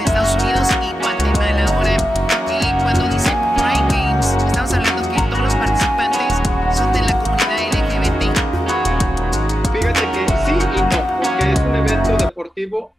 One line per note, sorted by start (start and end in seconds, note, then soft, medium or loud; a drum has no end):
0.00 0.12 F#3 medium
0.00 12.30 F#3 medium
0.00 0.70 A#3 medium
0.00 0.38 D#4 medium
0.00 12.30 F#4 medium
0.00 1.03 G#4 medium
0.05 0.46 F#1 loud
0.05 5.17 E3 medium
0.05 1.33 G#3 medium
0.05 0.98 C#4 medium
0.05 0.99 F#4 medium
0.05 0.40 E5 loud
0.05 kick loud
0.05 closed hi-hat medium
0.05 shaker soft
0.09 1.00 A#4 loud
0.23 1.19 F#4 loud
0.23 shaker soft
0.39 0.87 D#4 loud
0.39 1.03 F#5 loud
0.39 shaker medium
0.55 0.65 F#1 medium
0.55 4.84 F#3 loud
0.55 djembe tone soft
0.55 shaker soft
0.68 5.17 A#3 medium
0.68 1.02 A#3 loud
0.68 kick loud
0.68 clap medium
0.68 closed hi-hat medium
0.68 shaker soft
0.84 7.16 C#4 medium
0.84 1.51 D#4 medium
0.84 djembe slap soft
1.00 1.98 A#3 loud
1.00 2.57 C#4 medium
1.00 2.58 F#4 medium
1.00 shaker medium
1.04 2.59 C#5 loud
1.19 1.68 C#2 loud
1.19 4.44 F#4 loud
1.19 closed hi-hat soft
1.19 shaker soft
1.34 2.92 G#3 medium
1.34 1.64 D#5 medium
1.34 kick loud
1.34 closed hi-hat medium
1.34 shaker soft
1.51 1.66 D#4 medium
1.66 2.06 F#1 medium
1.66 2.15 D#4 loud
1.66 2.59 E5 loud
1.66 shaker medium
1.82 3.10 G#4 medium
1.82 djembe tone medium
1.82 shaker soft
1.98 2.30 A#3 loud
1.98 kick loud
1.98 closed hi-hat medium
1.98 shaker soft
2.15 2.25 F#1 loud
2.15 2.47 D#4 medium
2.15 closed hi-hat soft
2.30 3.25 A#3 loud
2.30 clap medium
2.30 shaker medium
2.47 2.62 D#4 medium
2.47 djembe slap medium
2.47 shaker soft
2.60 3.02 F#1 medium
2.60 3.53 C#4 medium
2.60 2.78 D#4 loud
2.60 3.54 F#4 medium
2.60 3.22 F#5 loud
2.60 kick loud
2.60 closed hi-hat medium
2.60 shaker soft
2.64 3.55 A#4 loud
2.79 3.42 D#4 medium
2.79 shaker soft
2.93 4.20 G#3 medium
2.93 djembe bass medium
2.93 shaker medium
3.10 3.21 F#1 medium
3.10 6.13 G#4 medium
3.10 shaker soft
3.25 3.57 A#3 medium
3.25 3.91 G#5 loud
3.25 kick loud
3.25 clap medium
3.25 closed hi-hat medium
3.25 shaker soft
3.42 3.89 D#4 medium
3.42 djembe slap medium
3.56 3.74 A#3 loud
3.56 5.13 C#4 medium
3.56 5.14 F#4 medium
3.56 djembe tone medium
3.56 shaker medium
3.60 5.15 D#5 loud
3.75 4.23 C#2 loud
3.75 4.53 A#3 medium
3.75 closed hi-hat soft
3.75 shaker soft
3.89 4.06 D#4 loud
3.89 4.85 F#5 loud
3.89 kick loud
3.89 closed hi-hat medium
3.89 shaker soft
4.06 4.38 D#4 medium
4.21 4.61 F#1 medium
4.21 5.16 G#3 medium
4.21 djembe slap soft
4.21 shaker medium
4.38 4.70 D#4 medium
4.38 shaker soft
4.53 5.81 A#3 loud
4.53 kick loud
4.53 closed hi-hat medium
4.53 shaker soft
4.70 4.80 F#1 loud
4.70 5.02 D#4 medium
4.70 closed hi-hat soft
4.70 djembe bass medium
4.85 5.23 F#3 medium
4.85 clap medium
4.85 shaker medium
5.02 5.49 D#4 medium
5.02 djembe tone medium
5.02 shaker soft
5.15 5.57 G#1 loud
5.15 10.28 D#3 medium
5.15 6.44 G#3 medium
5.15 6.09 C#4 loud
5.15 6.10 F#4 medium
5.15 5.24 A#5 loud
5.15 kick loud
5.15 closed hi-hat medium
5.15 shaker soft
5.20 6.11 A#4 loud
5.34 10.29 G#3 medium
5.34 6.30 F#4 loud
5.34 shaker soft
5.49 5.98 D#4 loud
5.49 6.38 G#5 loud
5.49 shaker medium
5.66 5.76 G#1 medium
5.66 9.96 F#3 loud
5.66 djembe tone soft
5.66 shaker soft
5.81 6.20 A#3 loud
5.81 kick loud
5.81 clap medium
5.81 closed hi-hat medium
5.81 shaker soft
5.98 6.62 D#4 medium
5.98 djembe slap soft
6.11 7.15 B3 loud
6.11 7.68 C#4 loud
6.11 7.69 F#4 medium
6.11 7.70 C#5 loud
6.11 shaker medium
6.30 6.78 D#1 loud
6.30 9.55 F#4 loud
6.30 closed hi-hat soft
6.30 shaker soft
6.38 6.47 G#5 medium
6.45 8.03 G#3 medium
6.45 7.41 F#5 loud
6.45 kick loud
6.45 closed hi-hat medium
6.45 shaker soft
6.62 6.77 D#4 medium
6.77 7.16 G#1 medium
6.77 7.25 D#4 medium
6.77 shaker medium
6.93 8.21 G#4 medium
6.93 djembe tone medium
6.93 shaker soft
7.08 7.47 A#3 loud
7.08 kick loud
7.08 closed hi-hat medium
7.08 shaker soft
7.25 7.36 G#1 loud
7.25 7.57 D#4 medium
7.25 closed hi-hat soft
7.40 8.42 B3 loud
7.40 7.47 F#5 medium
7.40 clap medium
7.40 shaker medium
7.46 7.72 E5 medium
7.58 7.72 D#4 medium
7.58 djembe slap medium
7.58 shaker soft
7.71 8.12 G#1 loud
7.71 8.64 C#4 medium
7.71 7.89 D#4 medium
7.71 8.65 F#4 medium
7.71 8.33 D#5 medium
7.71 kick loud
7.71 closed hi-hat medium
7.71 shaker soft
7.75 8.66 A#4 loud
7.90 8.53 D#4 medium
7.90 shaker soft
8.05 9.31 G#3 medium
8.05 djembe bass medium
8.05 shaker medium
8.21 8.31 G#1 medium
8.21 11.24 G#4 medium
8.21 shaker soft
8.36 8.75 A#3 loud
8.36 kick loud
8.36 clap medium
8.36 closed hi-hat medium
8.36 shaker soft
8.53 9.00 D#4 medium
8.53 djembe slap soft
8.53 djembe bass medium
8.66 8.92 B3 loud
8.66 9.92 C#4 medium
8.66 9.93 F#4 medium
8.66 djembe tone medium
8.66 shaker medium
8.70 9.94 C#5 loud
8.85 9.34 D#1 loud
8.85 9.64 A#3 medium
8.85 closed hi-hat soft
8.85 shaker soft
9.00 9.17 D#4 loud
9.00 kick loud
9.00 closed hi-hat medium
9.00 shaker soft
9.17 9.49 D#4 medium
9.17 closed hi-hat soft
9.32 9.72 G#1 medium
9.32 10.27 G#3 medium
9.32 djembe slap soft
9.32 shaker medium
9.49 9.81 D#4 medium
9.49 closed hi-hat soft
9.49 shaker soft
9.64 10.91 A#3 loud
9.64 kick loud
9.64 closed hi-hat medium
9.64 shaker medium
9.81 9.91 G#1 loud
9.81 10.13 D#4 medium
9.81 closed hi-hat soft
9.81 djembe bass loud
9.95 10.33 F#3 medium
9.95 10.24 C#4 medium
9.95 10.25 F#4 medium
9.95 10.25 A#4 medium
9.95 clap medium
9.95 shaker medium
10.13 10.60 D#4 medium
10.13 djembe tone medium
10.13 shaker soft
10.26 10.68 F#1 loud
10.26 12.30 E3 medium
10.26 11.55 G#3 medium
10.26 11.19 C#4 medium
10.26 11.20 F#4 medium
10.26 11.21 A#4 loud
10.26 10.58 E5 loud
10.26 kick loud
10.26 closed hi-hat medium
10.26 shaker soft
10.45 11.40 F#4 loud
10.45 shaker soft
10.60 11.08 D#4 loud
10.60 11.58 F#5 loud
10.60 shaker medium
10.76 10.87 F#1 medium
10.76 12.30 F#3 loud
10.76 12.30 A#3 medium
10.76 djembe tone soft
10.76 shaker soft
10.91 11.23 A#3 loud
10.91 kick loud
10.91 clap medium
10.91 closed hi-hat medium
10.91 shaker soft
11.08 11.73 D#4 medium
11.08 djembe slap medium
11.17 12.30 C#4 medium
11.22 12.20 A#3 loud
11.22 12.30 C#4 loud
11.22 12.30 F#4 medium
11.22 shaker medium
11.26 12.30 C#5 loud
11.41 11.89 C#2 loud
11.41 12.30 F#4 medium
11.41 closed hi-hat soft
11.41 shaker soft
11.56 12.30 G#3 medium
11.56 11.89 D#5 medium
11.56 kick loud
11.56 closed hi-hat medium
11.56 shaker soft
11.73 11.88 D#4 medium
11.87 12.27 F#1 medium
11.87 12.30 D#4 loud
11.87 12.30 E5 loud
11.87 shaker medium
12.05 12.30 G#4 medium
12.05 djembe tone medium
12.05 shaker soft
12.19 12.30 A#3 loud
12.19 kick loud
12.19 closed hi-hat medium
12.19 shaker soft